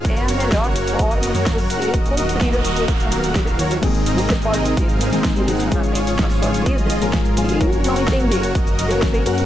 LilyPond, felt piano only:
\new Staff \with { instrumentName = "Felt piano" } { \time 4/4 \key ges \lydian \tempo 4 = 127 r1 | r1 | <aes, ees bes c' aes'>2~ <aes, ees bes c' aes'>8. <aes, ees bes c' aes'>8. <ees bes c' aes'>8 | <aes, f aes des' aes'>2~ <aes, f aes des' aes'>8. <aes, f aes des' aes'>8. <f aes des' aes'>8 |
<ges bes des' bes'>2~ <ges bes des' bes'>8. <ges bes des' bes'>8. <ges bes des' bes'>8 | }